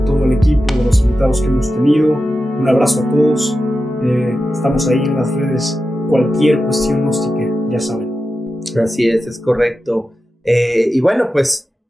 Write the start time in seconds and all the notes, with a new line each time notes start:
Already playing: F#1 C#3 F#3 A3 F#4 A4
0.42 F#1, kick
0.69 finger snap
0.93 F#1, kick
1.68 D3 A3 B3
3.68 E3 C#4 G#4
5.67 E3 A3 C#4 F#4 A4